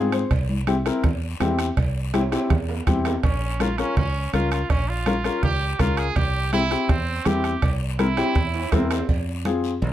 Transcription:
Already playing: G#2 C4 F4 G#4 F5
0.12 C5, bombo rim, short guiro
0.31 C2, bombo low, bombo rim, cowbell, long guiro
0.49 high conga
0.67 C4 E4 G4, bombo rim, high conga, short guiro
0.85 C4 E4 A#4, bombo rim, short guiro
1.04 E2, bombo low, bombo rim, cowbell, low conga, long guiro
1.40 E2 C4 E4 G4, bombo rim, high conga, low conga, low timbale, short guiro
1.59 bombo rim, short guiro
1.77 C2, bombo low, bombo rim, cowbell, long guiro
2.13 C4 E4 G4, bombo rim, high conga, high timbale, short guiro
2.31 C4 E4 G4, bombo rim, high timbale, short guiro
2.50 E2, bombo low, bombo rim, cowbell, low conga, low timbale, long guiro
2.69 low timbale
2.87 E2 C4 E4 G4, bombo low, bombo rim, high conga, short guiro
3.05 bombo rim, low timbale, short guiro
3.23 A#1 C#4, bombo low, bombo rim, cowbell, long guiro
3.60 C#4 F4 A#4, bombo rim, high conga, short guiro
3.78 C#4 F4 A#4, bombo rim, short guiro
3.97 C#2 C#4, bombo low, bombo rim, cowbell, low conga, long guiro
4.33 C#2 C#4 F4 A#4, bombo rim, high conga, short guiro
4.51 F4, bombo rim, short guiro
4.70 A#1 C#4, bombo low, bombo rim, cowbell, long guiro
4.89 F4
5.06 C#4 F4 A#4, bombo rim, high conga, short guiro
5.24 C#4 F4 A#4, bombo rim, short guiro
5.43 C#2 G4, bombo low, bombo rim, cowbell, low conga, long guiro
5.79 C#2 C#4 F4 A#4, bombo low, bombo rim, high conga, short guiro
5.97 G#4, bombo rim, short guiro
6.16 C2 G4, bombo low, bombo rim, cowbell, low conga, long guiro
6.53 C4 E4 G4, bombo rim, high conga, short guiro
6.71 C4 E4 G4, bombo rim, short guiro
6.89 E2 C4, bombo low, bombo rim, cowbell, low conga, long guiro
7.25 E2 C4 E4 G4, bombo rim, high conga, low conga, low timbale, short guiro
7.44 bombo rim, short guiro
7.62 C2, bombo low, bombo rim, cowbell, long guiro
7.99 C4 E4 A#4, bombo rim, high conga, short guiro
8.17 C4 E4 G4, bombo rim, high timbale, short guiro
8.35 E2, bombo low, bombo rim, cowbell, low conga, long guiro
8.54 high timbale
8.72 E2 C4 E4 A#4, bombo low, bombo rim, high conga, low conga, low timbale, short guiro
8.91 C4, bombo rim, low timbale, short guiro
9.09 F2, bombo low, cowbell, long guiro
9.45 C4 F4 G#4, bombo rim, high conga, short guiro
9.64 short guiro
9.82 C2, cowbell, low conga, long guiro

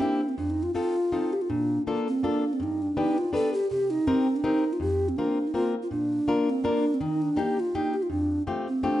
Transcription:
0.00 A#3 C4 D4 E4 G4
0.29 C4
0.38 F2 D4
0.50 D#4
0.63 F4
0.74 C4 D#4 F4 A4
1.12 C4 D#4 F4 A4
1.33 G4
1.42 F4
1.50 A#2 D4
1.87 A#3 D4 F4 A4
2.08 C4
2.23 A#3 D4 F4 A4
2.53 C4
2.60 G2 D#4
2.82 D4
2.97 B3 D4 D#4 G4 B4
3.18 F4
3.33 B3 D4 G4 A4 B4
3.54 G4
3.70 C3 G4
3.90 D#4
4.07 C4 D#4 G4 A#4
4.36 D4
4.44 C4 D#4 G4 A#4
4.73 F4
4.80 F2 G4
5.09 C4
5.17 A#3 C4 D4 F4 A#4
5.47 D#4
5.54 A#3 C4 F4 A#4
5.82 F4
5.91 A#2 D4
6.28 A#3 D4 F4 A#4
6.49 C4
6.64 A#3 D4 F4 A#4
6.94 C4
7.01 D#3 D#4
7.22 D4
7.36 A#3 D4 D#4 G4
7.60 F4
7.75 A#3 D4 D#4 G4
7.94 G4
8.03 F4
8.10 F2 D4
8.47 A3 C4 F4 G4
8.68 C4
8.83 A3 C4 D4 F4 G4

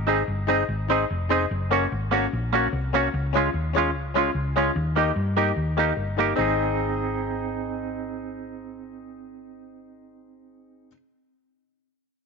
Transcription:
Already playing: G#1
0.07 C4 D#4 G#4 C5 D#5
0.28 G1
0.47 C4 D#4 G#4 C5 D#5
0.68 G#1
0.88 C4 D#4 G#4 C5 D#5
1.10 F1
1.29 C4 D#4 G#4 C5 D#5
1.51 F#1
1.70 A#3 C#4 F#4 A#4 C#5
1.92 G#1
2.11 A#3 C#4 F#4 A#4 C#5
2.33 A#1
2.53 A#3 C#4 F#4 A#4 C#5
2.72 C2 A#4 C#5
2.93 A#3 C#4 F#4 A#4 C#5
3.14 C#2
3.33 G#3 C#4 F4 G#4 C#5
3.38 F4
3.54 D#2
3.73 G#3 C#4 F4 G#4 C#5
3.77 C#4 F4
3.95 C#2
4.14 G#3 C#4 F4 G#4 C#5
4.35 C#2
4.56 G#3 C#4 F4 G#4 C#5
4.76 D#2
4.95 A#3 D#4 G4 A#4 D#5
5.16 G2
5.36 A#3 D#4 G4 A#4 D#5
5.56 D#2
5.77 A#3 D#4 G4 A#4 D#5
5.96 G1 A#4 D#5
6.17 A#3 D#4 G4 A#4 D#5
6.35 G#1 C4 D#4 G#4 C5 D#5
6.41 G#4

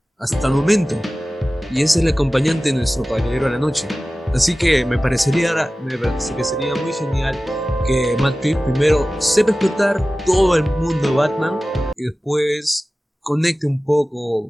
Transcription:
0.30 D2 E3 A3 D4 G4, kick, ride
0.35 C5
0.54 snare
0.90 ride
1.04 F2, snare, hi-hat pedal, ride
1.41 kick
1.61 G2, snare, ride
1.75 G2, ride
1.97 kick
2.09 A2, kick
2.33 ride
2.47 C2, snare, hi-hat pedal, ride
2.82 kick
3.04 ride
3.16 D2 E3 A3 D4 G4, kick, ride
3.20 B4
3.40 snare
3.76 ride
3.90 E2, snare, hi-hat pedal, ride
4.27 kick
4.47 G2, snare, ride
4.61 G2 E4 C5, kick, ride
4.83 D5
4.95 G4 E5, kick
5.18 A2 B4 G5, ride
5.31 A2 A3 C#4 E4 G4 A#4, snare, hi-hat pedal, ride
5.40 B4
5.90 ride
6.03 D2 E3 A3 C4 D4 G4, kick, ride
6.26 snare
6.39 C5
6.62 B4, ride
6.75 A2, snare, hi-hat pedal, ride
7.12 A4, kick
7.33 snare, ride
7.46 A2 E3 A3 D4 G4 C5, ride
7.68 kick
7.81 kick
8.04 ride
8.18 C2, snare, hi-hat pedal, ride
8.53 E3 A3 D4 G4 C5, kick
8.75 ride
8.89 D2 D#3 A3 D4 G4 B4, kick, ride
8.95 E3
9.11 snare
9.27 B4
9.47 A4, ride
9.61 E2, snare, hi-hat pedal, ride
9.98 G4, kick
10.18 G2, snare, ride
10.31 G2 E3 A3 D4 G4 B4, kick, ride
10.35 B4
10.66 kick
10.90 ride
11.02 A2 G3 B3 C#4 E4 A4, snare, hi-hat pedal, ride
11.07 A4
11.38 G3 B3 C#4 E4 G4
11.61 C5, ride
11.73 D2 D3 G3 C4 F4 A4, kick, ride

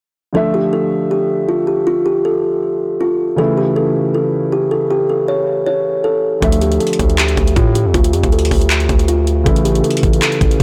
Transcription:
0.33 D3 F3 A3 A4
0.37 E5
0.54 G4
0.73 A4
1.11 G4
1.49 F4
1.67 G4
1.87 F4
2.06 G4
2.25 A4
3.01 F4
3.36 C#3 E3 A3 A4
3.40 E4
3.57 G4
3.76 A4
4.15 A4
4.52 G4
4.71 A4
4.90 G4
5.09 A4
5.28 C#5
5.66 C#5
6.04 A4
6.40 D2 D3 F3 A3 A4 E5, kick, closed hi-hat
6.52 closed hi-hat
6.61 G4, closed hi-hat
6.72 closed hi-hat
6.80 A4, closed hi-hat
6.87 closed hi-hat
6.93 closed hi-hat
6.99 D2, kick, closed hi-hat
7.10 closed hi-hat
7.18 G4, clap, closed hi-hat
7.28 closed hi-hat
7.37 D2, kick, closed hi-hat
7.47 closed hi-hat
7.56 A2 F4, kick, closed hi-hat
7.75 G4, closed hi-hat
7.85 F2
7.94 D2 F4, kick, closed hi-hat
8.04 closed hi-hat
8.13 F2 G4, closed hi-hat
8.23 D2, kick, closed hi-hat
8.32 A4, closed hi-hat
8.39 closed hi-hat
8.45 closed hi-hat
8.51 D2, kick, open hi-hat
8.61 closed hi-hat
8.70 clap, closed hi-hat
8.80 closed hi-hat
8.89 D2, kick, closed hi-hat
8.99 closed hi-hat
9.08 F4, closed hi-hat
9.27 closed hi-hat
9.44 A1 C#3 E3 A3 E4 A4, kick, closed hi-hat
9.56 closed hi-hat
9.65 G4, closed hi-hat
9.75 closed hi-hat
9.84 A4, closed hi-hat
9.91 closed hi-hat
9.97 closed hi-hat
10.03 A1, kick, closed hi-hat
10.13 closed hi-hat
10.22 A4, clap, closed hi-hat
10.32 closed hi-hat
10.41 A1, kick, closed hi-hat
10.51 closed hi-hat

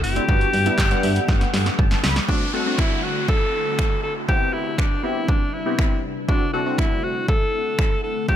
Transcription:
Already playing: D3 A3 C4 E4 F#4
0.04 F#1 G4, open hi-hat
0.16 A3 C4 D4 E4, closed hi-hat
0.28 G1 G3 B3 D4 F#4 A4 B4 F#5, kick
0.41 closed hi-hat
0.53 G2, open hi-hat
0.66 G3 B3 D4 E4, closed hi-hat
0.78 G1, kick, snare, clap
0.91 G3 B3 D4 F#5, closed hi-hat
1.03 G2 E5, open hi-hat
1.16 closed hi-hat
1.28 G1 F#5, kick, snare
1.41 snare, closed hi-hat
1.54 G2, snare, open hi-hat
1.66 snare, closed hi-hat
1.79 G1 A5, kick
1.91 snare, closed hi-hat
2.04 C#2 B5, snare, open hi-hat
2.16 snare, closed hi-hat
2.28 D3 A3 C4 D4 E4 F#4, kick, downlifter
2.53 A3 C4 D4 F#4 A4
2.66 A3 C4 D4 F#4
2.78 E4, finger snap, kick
3.04 F#4
3.28 A4, kick
3.79 finger snap, kick
4.03 A4
4.28 C3 G3 B3 C4 D4 E4 G4 B4, kick
4.54 E4
4.78 D4, finger snap, kick
5.03 B3 C4 E4 G4
5.28 D4, kick
5.54 E4
5.66 B3 C4 E4 G4
5.79 finger snap, kick
6.28 D3 A3 C4 D4 F#4 F#5, kick
6.53 A3 C4 D4 F#4 A4
6.66 A3 C4 D4 F#4
6.78 E4, finger snap, kick
7.04 F#4
7.28 A4, kick
7.79 finger snap, kick
8.04 A4
8.28 G3 B3 D4 F#4 G4, kick

